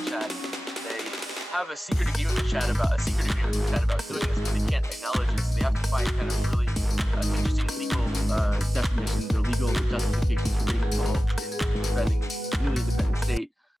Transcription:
Already playing: ambient pad G#3 G#4 B4 D#5, riser
0.07 snare, closed hi-hat
0.21 snare
0.30 vibraphone C#4, snare, closed hi-hat, open hi-hat
0.44 snare
0.53 snare, closed hi-hat
0.67 snare
0.76 snare, closed hi-hat, open hi-hat
0.90 snare
0.99 snare, closed hi-hat
1.06 snare
1.13 snare
1.18 snare
1.22 snare, closed hi-hat, open hi-hat
1.29 snare
1.36 snare
1.41 snare
1.92 wobble bass G#1, ambient pad G#3 G#4 B4 D#5, kick, closed hi-hat, crash, tambourine
2.06 fm bass G#1, snare
2.15 cross-stick, closed hi-hat, open hi-hat, tambourine
2.29 vibraphone F#4, snare, tambourine
2.38 fm bass G#1, vibraphone F#4, kick, snare, clap, closed hi-hat, tambourine
2.52 wobble bass G#1
2.60 open hi-hat, tambourine
2.75 fm bass G#1, tambourine
2.83 kick, closed hi-hat, tambourine
2.98 fm bass G#1, snare
3.06 wobble bass G#1, kick, closed hi-hat, open hi-hat, tambourine
3.21 tambourine
3.29 kick, snare, clap, closed hi-hat
3.44 vibraphone G#4, cross-stick
3.53 wobble bass G#1, vibraphone G#4, closed hi-hat, open hi-hat, tambourine
3.67 snare, tambourine
3.76 fm bass G#1, kick, closed hi-hat, tambourine
3.90 clap
3.99 cross-stick, closed hi-hat, open hi-hat, tambourine
4.13 vibraphone G#4, tambourine
4.22 fm bass G#1, vibraphone G#4, kick, snare, clap, closed hi-hat, tambourine
4.36 wobble bass G#1, snare
4.45 snare, closed hi-hat, open hi-hat, tambourine
4.60 tambourine
4.68 kick, closed hi-hat, tambourine
4.83 snare
4.91 open hi-hat, tambourine
5.06 tambourine
5.14 wobble bass G#1, kick, snare, clap, closed hi-hat
5.29 cross-stick
5.37 fm bass A#1, closed hi-hat, open hi-hat, tambourine
5.52 tambourine
5.60 wobble bass G#1, kick, closed hi-hat, tambourine
5.75 fm bass G#1, snare
5.83 cross-stick, closed hi-hat, open hi-hat, tambourine
5.98 vibraphone F#4, snare, tambourine
6.06 fm bass G#1, vibraphone F#4, kick, snare, clap, closed hi-hat, tambourine
6.21 wobble bass G#1
6.29 open hi-hat, tambourine
6.44 fm bass G#1, tambourine
6.53 kick, closed hi-hat, tambourine
6.67 fm bass G#1, snare
6.76 wobble bass G#1, kick, closed hi-hat, open hi-hat, tambourine
6.90 tambourine
6.99 kick, snare, clap, closed hi-hat
7.13 cross-stick
7.22 wobble bass G#1, vibraphone D#4, closed hi-hat, open hi-hat, tambourine
7.36 vibraphone D#4, snare, tambourine
7.45 fm bass G#1, kick, closed hi-hat
7.60 clap
7.68 vibraphone C#4, cross-stick, closed hi-hat, open hi-hat, tambourine
7.83 tambourine
7.92 fm bass G#1, kick, snare, clap, closed hi-hat, tambourine
8.06 wobble bass G#1, snare
8.15 snare, closed hi-hat, open hi-hat, tambourine
8.29 tambourine
8.38 wobble bass G#1, kick, closed hi-hat, tambourine
8.51 snare
8.61 fm bass G#1, closed hi-hat, open hi-hat, tambourine
8.74 snare, tambourine
8.83 kick, snare, clap, closed hi-hat
8.98 wobble bass G#1, cross-stick
9.07 closed hi-hat, open hi-hat, tambourine
9.21 tambourine
9.30 wobble bass G#1, ambient pad F#5, kick, closed hi-hat, tambourine
9.44 fm bass G#1, snare
9.53 cross-stick, closed hi-hat, open hi-hat, tambourine
9.67 vibraphone F#4, snare, tambourine
9.76 fm bass G#1, vibraphone F#4, kick, snare, clap, closed hi-hat
9.90 wobble bass G#1
9.99 open hi-hat, tambourine
10.13 fm bass G#1, tambourine
10.22 kick, closed hi-hat, tambourine
10.36 fm bass G#1, snare
10.45 wobble bass G#1, kick, closed hi-hat, open hi-hat, tambourine
10.60 tambourine
10.68 kick, snare, clap, closed hi-hat, tambourine
10.83 vibraphone G#4, cross-stick
10.91 wobble bass G#1, vibraphone G#4, closed hi-hat, open hi-hat, tambourine
11.06 snare, tambourine
11.15 fm bass G#1, kick, closed hi-hat, tambourine
11.29 clap
11.37 cross-stick, closed hi-hat, open hi-hat, tambourine
11.52 vibraphone G#4, tambourine
11.61 fm bass G#1, vibraphone G#4, kick, snare, clap, closed hi-hat, tambourine
11.75 wobble bass G#1, snare
11.83 snare, closed hi-hat, open hi-hat, tambourine
11.98 tambourine
12.07 kick, closed hi-hat, tambourine
12.21 snare
12.30 open hi-hat, tambourine
12.44 tambourine
12.53 wobble bass G#1, kick, snare, clap, closed hi-hat, tambourine
12.67 cross-stick
12.76 fm bass A#1, closed hi-hat, open hi-hat, tambourine
12.90 tambourine
12.99 wobble bass G#1, kick, closed hi-hat, tambourine
13.13 fm bass G#1, snare
13.22 cross-stick, closed hi-hat, open hi-hat, tambourine

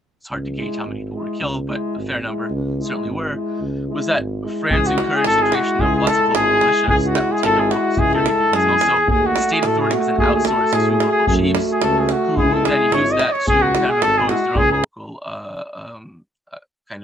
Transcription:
0.31 tuba C#2
0.58 trombone G#3, euphonium E4
0.86 tuba G#1
1.14 trombone G#3, euphonium E4
1.41 tuba C#2
1.68 trombone G#3, euphonium E4
1.96 tuba G#1
2.24 trombone G#3, euphonium E4
2.50 tuba C#2
2.78 trombone G#3, euphonium E4
3.05 tuba G#1
3.33 trombone G#3, euphonium E4
3.60 tuba C#2
3.88 trombone G#3, euphonium E4
4.15 tuba G#1
4.43 trombone G#3, euphonium E4
4.70 tuba C#2, trombone G#3, euphonium E4, cornet G#4, alto saxophone G#4, davul low
4.86 alto saxophone F#4, cornet F#4
4.98 davul high
5.15 alto saxophone G#4, cornet G#4
5.24 tuba G#1, cornet A4, alto saxophone A4, davul high
5.42 cornet G#4, alto saxophone G#4
5.52 cornet F#4, alto saxophone F#4, davul high
5.79 tuba C#2, cornet G#4, davul low
5.84 alto saxophone G#4
5.96 cornet G#4, alto saxophone G#4
6.07 cornet A4, alto saxophone A4, davul high
6.28 cornet A4, alto saxophone A4
6.34 tuba G#1, cornet G#4, alto saxophone G#4, davul high
6.61 davul high
6.88 tuba C#2, trombone G#3, euphonium E4, cornet G#4, alto saxophone G#4, davul low
7.06 alto saxophone F#4, cornet F#4
7.15 davul high
7.32 cornet G#4, alto saxophone G#4
7.43 tuba G#1, cornet A4, alto saxophone A4, davul high
7.59 cornet G#4, alto saxophone G#4
7.71 cornet F#4, alto saxophone F#4, davul high
7.97 tuba C#2, cornet G#4, alto saxophone G#4, davul low
8.13 cornet A4, davul high
8.17 alto saxophone A4
8.26 cornet A4, alto saxophone A4, davul high
8.52 tuba F#2, cornet G#4, davul high
8.57 alto saxophone G#4
8.69 davul high
8.80 tuba E2, davul high
8.97 davul high
9.06 tuba D#2, trombone A3, euphonium F#4, cornet G#4, davul low
9.12 alto saxophone G#4
9.26 alto saxophone F#4, cornet F#4
9.36 davul high
9.54 cornet G#4, alto saxophone G#4
9.62 tuba A2, davul high
9.67 cornet A4, alto saxophone A4
9.80 cornet G#4, alto saxophone G#4
9.91 cornet F#4, alto saxophone F#4, davul high
10.18 tuba D#2, cornet G#4, alto saxophone G#4, davul low
10.35 cornet G#4, alto saxophone G#4
10.45 alto saxophone A4, cornet A4, davul high
10.73 tuba A2, cornet G#4, alto saxophone G#4, davul high
10.92 alto saxophone G#4, cornet G#4
11.00 davul high
11.09 alto saxophone G#4, cornet G#4
11.27 tuba F#2, trombone A3, euphonium F#4, alto saxophone G#4, cornet G#4, davul low
11.55 davul high
11.70 alto saxophone G#4, cornet G#4
11.81 tuba C#2, alto saxophone A4, cornet A4, davul high
11.97 alto saxophone G#4, cornet G#4
12.09 alto saxophone F#4, cornet F#4, davul high
12.36 tuba C#2, trombone G#3, euphonium E4, alto saxophone G#4, cornet G#4, davul low
12.52 alto saxophone A4, cornet A4
12.65 alto saxophone G#4, cornet G#4, davul high
12.91 tuba G#1, alto saxophone C#5, cornet C#5, davul high
13.12 cornet D#5, alto saxophone D#5
13.19 davul high
13.30 alto saxophone C#5, cornet C#5
13.35 davul high
13.47 tuba C#2, alto saxophone G#4, cornet G#4, davul low
13.62 cornet F#4, alto saxophone F#4
13.75 trombone G#3, euphonium E4, davul high
13.89 alto saxophone G#4, cornet G#4
14.01 tuba G#1, alto saxophone A4, cornet A4, davul high
14.18 cornet G#4, alto saxophone G#4
14.29 trombone G#3, euphonium E4, cornet F#4, alto saxophone F#4, davul high
14.55 tuba C#2, alto saxophone G#4, cornet G#4, davul low
14.72 cornet G#4, alto saxophone G#4

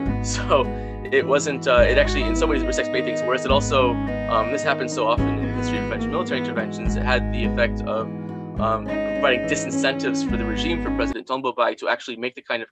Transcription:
Already playing: nylon-string guitar G#3 B3, cello C#4
0.06 upright bass G#1, nylon-string guitar G#2 F#4, cello B3
0.63 nylon-string guitar G#3 B3 F#4
1.22 nylon-string guitar E3
1.50 nylon-string guitar F#4
1.78 upright bass G#1, nylon-string guitar G#2 G#4, cello D#4
2.04 cello F#4
2.20 cello E4
2.35 nylon-string guitar B3
2.62 cello D#4
2.93 nylon-string guitar D#3
3.22 nylon-string guitar G#4
3.49 upright bass G#1, nylon-string guitar G#2 D#4, cello B3
3.80 cello C#4
4.07 nylon-string guitar B3 D#4, cello D#4
4.63 nylon-string guitar D#3
4.92 nylon-string guitar D#4
5.17 upright bass G#1, nylon-string guitar G#2 E3 G#3 B3 F#4, cello C#4
5.38 cello C#4
5.44 cello B3
5.75 nylon-string guitar G#3 B3 F#4
5.99 cello A#3
6.28 nylon-string guitar E3, cello B3
6.56 cello G#3, nylon-string guitar F#4
6.85 upright bass G#1, nylon-string guitar G#2 F#4
7.43 nylon-string guitar G#3 B3 F#4
8.00 nylon-string guitar E3
8.29 nylon-string guitar F#4
8.56 upright bass G#1, nylon-string guitar G#2 G#3
8.86 nylon-string guitar C#4, cello D#4
9.15 nylon-string guitar C#4
9.43 nylon-string guitar E3
9.71 cello C#4, nylon-string guitar C#4
10.27 upright bass G#1, nylon-string guitar G#2 B3, cello B3
10.57 nylon-string guitar F#4
10.86 cello C#4, nylon-string guitar D#4

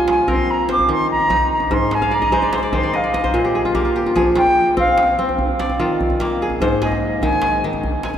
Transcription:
Already playing: kora F3 G3 A#3 F4
0.08 flute G#5, djembe slap
0.28 kora C4 A#4, flute C6, djembe bass
0.38 djembe tone
0.48 flute A#5, djembe slap
0.69 kora C5, flute D6, djembe slap
0.79 djembe tone, djembe bass
0.89 kora D#3, flute C6
1.10 flute A#5, djembe slap
1.20 djembe tone
1.30 kora D#4, djembe slap, djembe bass
1.53 flute A#5
1.60 djembe tone
1.71 kora G#2, flute C6, djembe bass
1.91 flute G#5, djembe slap
2.02 kora F5, djembe tone
2.11 kora D5, flute A#5
2.22 kora D#5, djembe bass
2.32 kora G#3 C5
2.42 kora D5, djembe tone
2.53 kora C5, djembe slap
2.63 kora D5
2.72 kora D#3 C5, flute C6, djembe bass
2.83 kora D5, djembe tone
2.93 kora D#5, flute F5
3.04 kora D5
3.14 kora D#5, djembe slap
3.24 kora C5, djembe slap, djembe tone, djembe bass
3.34 kora A#2 D#5
3.45 kora G4
3.55 kora G#4
3.65 kora F4, djembe tone
3.75 kora A#3 G4, djembe slap, djembe bass
3.85 kora F4, djembe slap
3.96 kora G4
4.06 kora F4, djembe tone
4.15 kora F3 G#4, djembe bass
4.36 kora F4, flute G5, djembe slap
4.46 djembe tone
4.77 kora C4, flute F5, djembe bass
4.88 djembe tone
4.97 djembe slap
5.19 kora C4
5.29 djembe tone
5.39 djembe bass
5.60 kora D5, djembe slap
5.70 djembe tone
5.79 kora D#3 F4
6.00 djembe slap, djembe bass
6.10 djembe tone
6.20 kora A#3, djembe slap
6.30 djembe slap
6.42 kora G#4
6.50 djembe tone
6.60 kora G#2 C5, djembe bass
6.82 kora G#4, flute D#5, djembe slap
6.92 djembe tone
7.22 kora D#3, flute G#5, djembe bass
7.33 djembe tone
7.42 djembe slap
7.64 kora D#3
7.73 djembe tone
7.84 djembe bass
8.03 kora G#5, djembe slap
8.14 djembe tone

